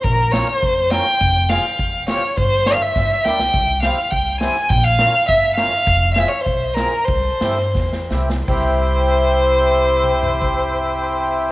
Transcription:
0.04 upright bass A#1, violin A#4, kick
0.32 accordion C#4 F4 A#4, violin C#5, snare
0.47 violin C#5
0.58 violin C5
0.63 upright bass F2, kick
0.90 accordion C#4 F4 A#4, violin G5, snare
1.06 snare
1.21 upright bass F1, kick
1.50 accordion C4 F4 G#4, violin F5, snare
1.64 snare
1.79 upright bass F1, kick
2.08 accordion C4 F4 G4, violin C#5, snare
2.37 upright bass G1, violin C5, kick
2.66 accordion A#3 D4 G4, violin F5, snare
2.82 violin E5
2.96 upright bass G2, kick, snare
3.24 upright bass D2, accordion A#3 D4 E4, violin G5, snare
3.39 upright bass C2, snare
3.54 upright bass C2, kick
3.82 accordion C4 E4 G4, violin F5, snare
4.10 upright bass C2, violin G5, kick
4.40 accordion C4 E4 G4, violin G#5, snare
4.55 snare
4.69 upright bass A#1, violin G5, kick
4.84 violin F5
4.99 accordion C#4 F4 A#4, snare
5.28 upright bass G1, violin E5, kick
5.55 accordion C#4 F4 A#4, violin F5, snare
5.87 upright bass F1, kick
6.14 accordion C4 F4 G#4, violin E5, snare
6.28 violin C#5
6.43 upright bass B1, violin C5, kick
6.74 violin A#4, snare
6.79 accordion C4 F4 G#4
7.05 upright bass C2, violin C5, kick
7.41 upright bass G2, accordion C4 E4 G4, snare
7.58 snare
7.75 upright bass E2, kick, snare
7.93 snare
8.11 upright bass C2, accordion C4 E4 G4, snare
8.30 snare
8.46 upright bass C2, accordion C4 E4 G4, violin C5, kick, crash
10.03 mid tom
10.23 floor tom
10.42 kick

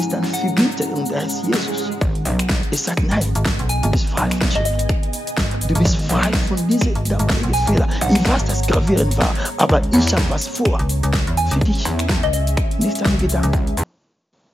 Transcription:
Already playing: analog synth pad G#3 C#4 E4 C#5, ambient pad C#4 G#4 F#5 A#5
0.10 shaker
0.24 snare, shaker
0.33 synth bell F#5, shaker
0.48 shaker
0.58 snare, shaker
0.72 shaker
0.82 shaker
0.96 shaker
1.05 swell, shaker
1.20 shaker
1.30 shaker
1.44 shaker
1.54 snare, shaker
1.68 shaker
1.78 shaker
1.92 shaker
2.01 wobble bass G#1, analog synth pad G#3 B3 D#4 B4, ambient pad B3, kick, shaker
2.15 closed hi-hat
2.25 wobble bass B1, open hi-hat, shaker
2.39 finger snap, closed hi-hat, shaker
2.49 ambient pad D#5, kick, snare, shaker
2.63 closed hi-hat
2.73 open hi-hat, shaker
2.87 closed hi-hat, shaker
2.97 finger snap, kick, shaker
3.11 fm bass G#1, closed hi-hat
3.21 ambient pad G#5, open hi-hat, shaker
3.35 fm bass G#1, closed hi-hat, shaker
3.45 kick, snare, shaker
3.59 fm bass B1, closed hi-hat
3.69 synth bell G#5, open hi-hat, shaker
3.83 fm bass G#1, closed hi-hat, shaker
3.93 kick, shaker
4.07 closed hi-hat
4.17 wobble bass B1, open hi-hat, shaker
4.31 finger snap, closed hi-hat, shaker
4.41 kick, snare, shaker
4.55 fm bass G#1, synth bell D#5, closed hi-hat
4.65 synth bell D#5, open hi-hat, shaker
4.79 closed hi-hat, shaker
4.89 finger snap, kick, shaker
5.03 closed hi-hat
5.13 open hi-hat, shaker
5.27 closed hi-hat, shaker
5.37 fm bass G#1, kick, snare, open hi-hat, shaker
5.51 closed hi-hat
5.61 open hi-hat, shaker
5.75 fm bass G#1, closed hi-hat, shaker
5.85 wobble bass G#1, kick, shaker
5.99 closed hi-hat
6.09 wobble bass B1, open hi-hat, shaker
6.23 finger snap, closed hi-hat, shaker
6.33 kick, snare, shaker
6.47 closed hi-hat
6.51 ambient pad C#5
6.57 open hi-hat, shaker
6.69 ambient pad A#5, closed hi-hat, shaker
6.81 finger snap, kick, shaker
6.95 fm bass G#1, closed hi-hat
7.05 open hi-hat, shaker
7.19 fm bass G#1, closed hi-hat, shaker
7.29 kick, snare, shaker
7.43 fm bass B1, closed hi-hat
7.53 synth bell G#5, open hi-hat, shaker
7.67 fm bass G#1, closed hi-hat, shaker
7.77 kick, shaker
7.91 closed hi-hat
8.01 wobble bass B1, synth bell F#5, open hi-hat, shaker
8.15 finger snap, closed hi-hat, shaker
8.25 kick, snare, shaker
8.39 fm bass G#1, closed hi-hat
8.49 open hi-hat, shaker
8.63 closed hi-hat, shaker
8.73 fm bass G#1, finger snap, kick, shaker
8.87 fm bass G#1, closed hi-hat
8.97 open hi-hat, shaker
9.11 closed hi-hat, shaker
9.21 kick, snare, open hi-hat, shaker
9.35 closed hi-hat
9.45 open hi-hat, shaker
9.59 closed hi-hat, shaker
9.69 wobble bass C#2, ambient pad C#4, analog synth pad C#4 E4 C#5, kick, shaker
9.83 closed hi-hat
9.93 wobble bass E2, open hi-hat, shaker
10.07 ambient pad G#4, finger snap, closed hi-hat, shaker
10.17 kick, snare, shaker
10.31 closed hi-hat
10.41 open hi-hat, shaker
10.48 ambient pad E5
10.55 ambient pad G#5, closed hi-hat, shaker
10.65 finger snap, kick, shaker
10.79 fm bass C#2, closed hi-hat
10.89 open hi-hat, shaker
11.03 fm bass C#2, closed hi-hat, shaker
11.13 kick, snare, shaker
11.27 fm bass E2, closed hi-hat
11.37 synth bell G#5, open hi-hat, shaker
11.51 fm bass C#2, closed hi-hat, shaker
11.61 kick, shaker
11.75 closed hi-hat
11.85 wobble bass E2, open hi-hat, shaker
11.99 finger snap, closed hi-hat, shaker
12.09 kick, snare, shaker
12.23 fm bass C#2, synth bell D#5, closed hi-hat
12.33 synth bell D#5, open hi-hat, shaker
12.47 closed hi-hat, shaker
12.57 finger snap, kick, shaker
12.71 closed hi-hat
12.81 open hi-hat, shaker
12.95 closed hi-hat, shaker
13.05 fm bass C#2, kick, snare, open hi-hat, shaker
13.19 closed hi-hat
13.29 open hi-hat, shaker
13.43 fm bass C#2, closed hi-hat, shaker
13.53 wobble bass C#2, kick, shaker
13.67 closed hi-hat
13.77 wobble bass E2, open hi-hat, shaker

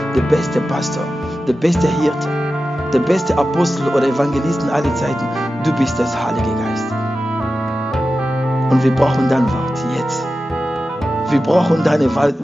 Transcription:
Already playing: harp A2 C#3 A3 C#4 E4, cello C#3, bassoon A3, cor anglais C#4, oboe E4
0.13 harp D3 F3 A3 D4, cello D3, bassoon A3, oboe E4
0.17 cor anglais D4, frame drum
0.67 harp A3 D4 F4, bassoon A3, cor anglais D4, oboe D4
1.22 frame drum
1.49 frame drum
1.72 cello D3, harp D3 A3 D4 F4, bassoon A3, cor anglais A4, oboe F5, frame drum
2.00 cor anglais F4
2.26 cor anglais G4
2.52 cor anglais F4
2.76 bassoon A3, cor anglais F4, oboe F5, frame drum
3.04 frame drum
3.16 cor anglais A4
3.27 cello C#3, harp C#3 A3 E4, bassoon A3, oboe E5, frame drum
3.55 cor anglais G4
3.80 cor anglais F4
4.07 cor anglais E4
4.29 harp C#3 A3 E4, cello C#3, bassoon A3, oboe E5
4.33 cor anglais C#4, frame drum
4.59 frame drum
4.82 cello A#2, harp A#2 D4 F4, bassoon D4, cor anglais A#4, oboe F5, frame drum
5.08 cor anglais F4
5.35 cor anglais G4
5.61 cor anglais F4
5.86 bassoon D4, cor anglais F4, oboe F5, frame drum
6.11 oboe E5, frame drum
6.25 cor anglais A4
6.35 harp A2 A3 D4 E4, bassoon E4, oboe D5, frame drum
6.39 cello A2
6.65 cor anglais G4
6.87 harp A2 A3 E4, cello A2, bassoon E4, cor anglais F4, oboe E5
7.16 cor anglais E4
7.38 harp A3 E4, cor anglais C#4, bassoon E4, oboe E5
7.42 frame drum
7.68 frame drum
7.90 harp C3 C4 E4, cello C3, bassoon C4, cor anglais A4, oboe E5, frame drum
8.19 cor anglais G4
8.44 cor anglais A4
8.70 cor anglais G4
8.95 bassoon C4, cor anglais G4, oboe E5, frame drum
9.22 frame drum
9.35 cor anglais A#4
9.44 harp E3 G#3 B3 E4, cello E3, bassoon B3, oboe E5, frame drum
9.48 cor anglais B4
9.73 cor anglais G#4
9.98 cor anglais A#4
10.23 cor anglais G#4
10.50 bassoon B3, cor anglais G#4, oboe E5, frame drum
10.76 frame drum
10.89 cor anglais B4
10.97 harp A2 A3 D4 E4, bassoon D4
11.01 cello A2, cor anglais A4, oboe E5, frame drum
11.28 cor anglais F4
11.48 harp A3 C#4 E4, cor anglais G4
11.53 bassoon C#4, oboe E5
11.79 cor anglais F4
12.03 bassoon C#4, cor anglais E4, oboe E5, frame drum

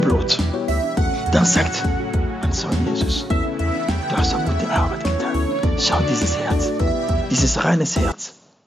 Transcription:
Already playing: analog synth pad B2 E3 G3 E4 G4, analog synth lead B4
0.10 analog synth bass E2, kick, closed hi-hat
0.24 synth arpeggio sound G4
0.39 analog synth bass E2, snare, closed hi-hat
0.53 fm electric piano B3 E4 G4 C#5, synth arpeggio sound F#4
0.68 analog synth bass D2, synth arpeggio sound E4, analog synth lead E5, open hi-hat
0.83 synth arpeggio sound D4
0.97 analog synth bass E2, analog synth pad A2 C#3 F#3 C#4 F#4, fm electric piano A3 C#4 F#4 A4, synth arpeggio sound B3, analog synth lead F#5, kick, closed hi-hat
1.12 synth arpeggio sound C#4
1.26 analog synth bass E2, analog synth lead F#5, closed hi-hat
1.41 synth arpeggio sound D4
1.55 analog synth bass E2, synth arpeggio sound E4, snare, closed hi-hat
1.84 analog synth bass E2, fm electric piano A3 C#4 F#4 A4, kick, closed hi-hat
1.99 synth arpeggio sound F#4
2.14 analog synth bass E2, kick, closed hi-hat
2.43 analog synth bass E2, kick, closed hi-hat
2.57 synth arpeggio sound G4
2.72 analog synth bass E2, snare, closed hi-hat
2.86 fm electric piano A3 C#4 F#4 A4, synth arpeggio sound F#4
3.01 analog synth bass D2, synth arpeggio sound E4, kick, open hi-hat
3.16 synth arpeggio sound D4
3.30 analog synth bass E2, analog synth pad E3 A3 B3 E4, synth arpeggio sound B3, fm electric piano B3 C#4 E4 A4, analog synth lead E5, kick, closed hi-hat
3.45 synth arpeggio sound C#4
3.59 analog synth bass E2, analog synth lead E5, closed hi-hat
3.74 synth arpeggio sound D4
3.88 analog synth bass E2, synth arpeggio sound E4, analog synth lead G5, snare, closed hi-hat
4.17 analog synth bass E2, fm electric piano B3 C#4 E4 A4, analog synth lead F#5, kick, closed hi-hat
4.32 synth arpeggio sound F#4
4.46 analog synth bass E2, analog synth lead E5, closed hi-hat
4.76 analog synth bass E2, kick, closed hi-hat
4.90 synth arpeggio sound G4
5.05 analog synth bass E2, analog synth lead C#5, snare, closed hi-hat
5.19 fm electric piano B3 C#4 E4 A4, synth arpeggio sound F#4
5.34 analog synth bass D2, synth arpeggio sound E4, open hi-hat
5.49 synth arpeggio sound D4
5.63 analog synth bass E2, analog synth pad A2 D3 F#3 D4 F#4, fm electric piano A3 D4 F#4 A4, synth arpeggio sound B3, analog synth lead D5, kick, closed hi-hat
5.78 synth arpeggio sound C#4
5.92 analog synth bass E2, closed hi-hat
6.07 synth arpeggio sound D4
6.21 analog synth bass E2, synth arpeggio sound E4, snare, closed hi-hat
6.50 analog synth bass E2, fm electric piano A3 D4 F#4 A4, kick, open hi-hat
6.65 synth arpeggio sound F#4
6.79 analog synth bass E2, analog synth pad B2 E3 G3 E4 G4, fm electric piano B3 E4 G4 B4, analog synth lead E5, kick, closed hi-hat
7.09 analog synth bass E2, kick, closed hi-hat
7.23 synth arpeggio sound G4
7.38 kick, snare
7.96 analog synth bass E2, analog synth pad B2 E3 G3 E4 G4, fm electric piano G3 B3 E4 G4 B4, synth arpeggio sound B3, analog synth lead E5, kick, closed hi-hat, crash

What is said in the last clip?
Blut. Dann sagt mein Sohn Jesus, du hast eine gute Arbeit getan. Schau dieses Herz dieses reines Herz.